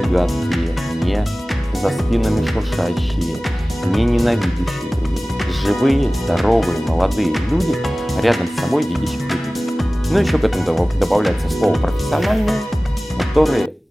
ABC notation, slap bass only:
X:1
M:4/4
L:1/16
Q:"Swing 16ths" 1/4=123
K:G#m
V:1 name="Slap bass" clef=bass
C,, z C,, G,, z2 C, z G,,2 z2 C, z2 C, | G,,, z G,,, D,, z2 G,, z G,,, G,,, z3 D,, z G,, | C,, z C,, G,, z2 C, z2 C,, z B,,, C, C,, z2 | B,,, z B,,, F,, z2 B,, z B,,, B,,, z3 F,, z B,, |
C,, z C,, G,, z2 C, z2 C,, C,, C,2 z3 | G,,, z G,,, D,, z2 G,, z G,,, G,,, z3 D,, z G,, | C,, z C,, G,, z2 C, z2 C,, z B,,, C, C,, z2 |]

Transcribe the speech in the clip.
гадкие, не за спинами шуршащие, не ненавидящие друг друга. Живые, здоровые, молодые люди, рядом с собой видящих людей. Ну, еще к этому добавляется слово профессиональные, которые